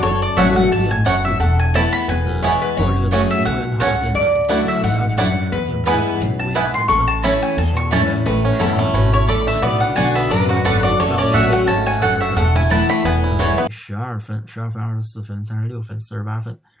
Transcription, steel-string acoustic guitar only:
0.03 0.68 F#2 medium
0.37 0.70 F#3 medium
0.37 0.70 A3 medium
0.37 0.71 C#4 loud
0.37 0.71 F#4 loud
0.73 1.05 G#2 loud
1.06 1.39 F#2 medium
1.41 2.06 E2 medium
1.74 2.07 E3 loud
1.74 2.08 A3 medium
1.74 2.08 B3 loud
1.74 2.08 E4 loud
2.09 2.75 E2 loud
2.42 2.76 E3 medium
2.42 2.76 G#3 medium
2.42 2.76 B3 medium
2.42 2.77 E4 loud
2.77 3.43 F#2 medium
3.12 3.45 F#3 medium
3.12 3.45 A3 medium
3.12 3.45 C#4 loud
3.12 3.46 G#4 medium
3.47 3.79 B2 loud
3.81 4.13 C#3 medium
4.15 4.80 D3 medium
4.49 4.82 F#3 medium
4.49 4.82 A3 medium
4.49 4.82 E4 loud
4.49 4.83 F#4 loud
4.84 5.16 G#2 loud
5.18 5.51 F#2 medium
5.52 6.18 E2 medium
5.86 6.19 E3 medium
5.86 6.20 G#3 loud
5.86 6.20 B3 loud
5.86 6.20 E4 loud
6.21 6.54 F#2 loud
6.56 6.88 G#2 medium
6.89 7.55 A2 medium
7.24 7.56 E3 medium
7.24 7.57 A3 loud
7.24 7.57 C#4 loud
7.24 7.57 E4 medium
7.58 8.23 E2 loud
7.91 8.10 E3 medium
7.91 8.10 A3 medium
7.91 8.10 C#4 medium
7.91 8.09 E4 medium
8.10 8.26 C#4 soft
8.10 8.25 E4 medium
8.26 8.91 A2 medium
8.59 8.78 E3 loud
8.59 8.78 B3 medium
8.59 8.79 C#4 loud
8.59 8.77 E4 loud
8.78 8.94 C#4 medium
8.78 8.94 E4 medium
8.95 9.27 B2 loud
9.29 9.62 A2 medium
9.63 10.28 B2 medium
9.96 10.29 D3 medium
9.96 10.30 B3 medium
9.96 10.30 D4 loud
9.96 10.30 F#4 loud
10.31 10.97 F#2 loud
10.65 10.84 D3 medium
10.65 10.84 B3 medium
10.65 10.84 D4 medium
10.65 10.82 F#4 medium
10.84 11.00 D4 medium
10.84 10.99 F#4 medium
11.00 11.65 F#2 medium
11.34 11.67 F#3 medium
11.34 11.67 A3 loud
11.34 11.67 C#4 loud
11.34 11.68 F#4 loud
11.68 12.01 G#2 loud
12.03 12.35 F#2 medium
12.37 13.02 E2 medium
12.70 13.03 E3 medium
12.70 13.04 A3 loud
12.70 13.04 B3 loud
12.70 13.04 E4 loud
13.05 13.67 E2 loud
13.39 13.57 E3 medium
13.39 13.58 G#3 medium
13.39 13.58 B3 medium
13.39 13.56 E4 loud
13.58 13.67 B3 soft
13.58 13.67 E4 medium

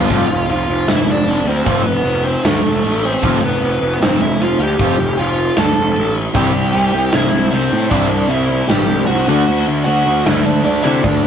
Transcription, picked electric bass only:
0.10 0.26 F1 medium
0.29 0.45 F1 medium
0.49 0.65 F1 medium
0.68 0.84 F1 medium
0.88 1.04 F1 medium
1.07 1.23 F1 medium
1.25 1.42 F1 medium
1.44 1.61 D2 medium
1.66 1.82 F1 loud
1.84 2.01 F1 medium
2.04 2.36 F1 medium
2.45 2.60 D2 loud
2.65 2.80 F1 medium
2.84 3.15 A1 medium
3.23 3.38 F1 loud
3.42 3.58 F1 medium
3.62 3.77 F1 medium
3.81 3.97 F1 medium
4.01 4.17 F1 medium
4.20 4.36 F1 medium
4.39 4.55 F1 medium
4.59 4.75 D2 medium
4.79 4.95 F1 medium
4.99 5.14 F1 medium
5.19 5.50 F1 medium
5.57 5.73 D2 medium
5.77 5.92 F1 medium
5.97 6.28 A1 medium
6.35 6.51 C2 loud
6.55 6.70 C2 medium
6.74 6.90 C2 loud
6.94 7.09 C2 medium
7.14 7.29 C2 loud
7.33 7.49 C2 medium
7.52 7.68 C2 medium
7.72 7.88 A2 medium
7.91 8.07 C2 loud
8.09 8.26 C2 medium
8.29 8.61 C2 loud
8.69 8.85 A1 loud
8.87 9.04 C2 medium
9.09 9.24 C2 medium
9.28 9.44 D2 medium
9.49 9.64 D2 medium
9.68 9.83 D2 medium
9.87 10.02 D2 medium
10.07 10.22 D2 medium
10.26 10.42 D2 loud
10.46 10.61 D2 medium
10.66 10.81 D2 medium
10.85 11.00 C3 medium
11.04 11.20 D2 loud
11.23 11.27 D2 medium

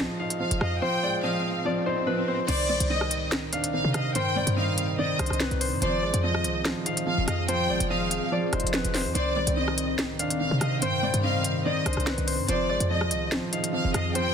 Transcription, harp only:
0.00 0.82 C5 medium
0.00 1.09 D#5 medium
0.20 0.60 F5 medium
0.61 2.27 F5 medium
0.82 1.86 C5 loud
1.03 1.30 D5 medium
1.24 1.72 D#5 medium
1.66 2.69 D5 medium
1.86 2.13 C5 medium
2.07 2.34 B4 medium
2.28 2.47 C5 medium
2.48 4.15 C5 medium
2.69 2.96 D5 medium
2.90 4.42 D#5 medium
3.52 3.94 F5 medium
3.94 5.60 F5 medium
4.16 5.19 C5 loud
4.36 4.63 D5 medium
4.57 5.05 D#5 medium
4.99 6.02 D5 medium
5.19 5.47 C5 medium
5.41 5.66 B4 medium
5.60 5.82 C5 medium
5.83 7.48 C5 medium
6.03 6.30 D5 medium
6.24 7.76 D#5 medium
6.86 7.27 F5 medium
7.27 8.94 F5 medium
7.48 8.52 C5 loud
7.70 7.96 D5 medium
7.90 8.38 D#5 medium
8.32 9.36 D5 medium
8.53 8.80 C5 medium
8.74 9.01 B4 medium
8.95 9.14 C5 medium
9.15 10.82 C5 loud
9.36 9.63 D5 medium
9.57 11.09 D#5 medium
10.19 10.60 F5 medium
10.61 12.27 F5 medium
10.82 11.86 C5 loud
11.03 11.30 D5 medium
11.24 11.71 D#5 medium
11.65 12.69 D5 medium
11.86 12.13 C5 medium
12.07 12.33 B4 medium
12.27 12.49 C5 medium
12.49 14.15 C5 medium
12.69 12.96 D5 medium
12.90 14.34 D#5 medium
13.52 13.93 F5 medium
13.94 14.34 F5 medium
14.15 14.34 C5 loud

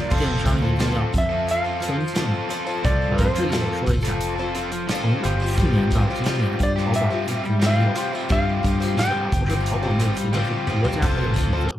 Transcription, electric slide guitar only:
1.18 1.51 E5 medium
1.51 2.90 F5 loud
2.85 3.20 D5 loud
3.20 3.68 C5 medium
3.68 3.84 A#4 medium
6.63 6.72 D5 medium
6.96 7.65 E5 medium
7.67 8.15 F5 medium
8.15 8.31 E5 medium
8.32 8.99 F5 loud
8.99 9.62 G5 medium

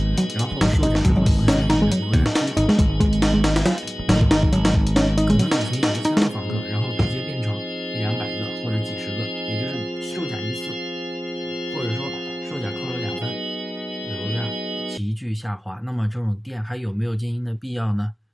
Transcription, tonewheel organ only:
0.00 6.22 F#3 medium
0.00 6.22 B3 medium
0.00 6.23 D#4 medium
0.00 6.22 G#4 medium
6.27 13.18 F3 medium
6.27 13.18 C4 medium
6.27 9.71 D#4 medium
6.27 14.97 G#4 medium
9.73 13.18 F4 medium
13.22 14.97 F#3 medium
13.22 14.97 B3 medium
13.22 14.97 D#4 medium

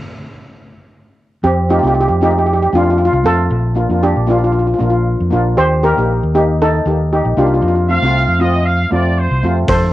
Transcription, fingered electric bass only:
1.44 1.79 F2 loud
1.83 2.06 C2 medium
2.09 2.66 F2 medium
2.73 3.08 F2 medium
3.13 3.23 C2 loud
3.25 3.48 F2 medium
3.50 3.85 A#1 loud
3.90 4.13 F2 medium
4.16 4.72 A#1 medium
4.80 5.15 A#1 medium
5.20 5.30 F2 medium
5.32 5.54 A#1 loud
5.58 5.92 D#2 loud
5.97 6.20 A#1 medium
6.23 6.79 D#2 medium
6.86 7.21 D#2 medium
7.25 7.36 A#1 loud
7.37 7.60 C2 medium
7.62 7.97 F2 loud
8.02 8.25 C2 medium
8.28 8.84 F2 medium
8.92 9.27 F2 medium
9.31 9.42 C2 loud
9.43 9.66 F2 medium
9.68 9.93 F2 loud

